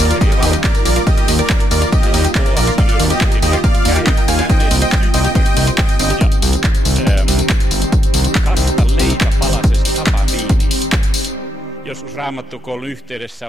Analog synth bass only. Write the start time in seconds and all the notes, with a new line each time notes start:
0.00 D#2
0.43 D#2
0.85 A#1
1.28 D#2
1.71 D#2
2.14 D#2
2.57 A#1
2.99 D#2
3.42 D#2
3.85 D#2
4.28 D#2
4.71 C2
5.14 C2
5.57 C2
6.00 G1
6.42 C2
6.85 C2
7.28 C2
7.71 G1
8.14 C2
8.57 C2
9.00 C2
9.42 G1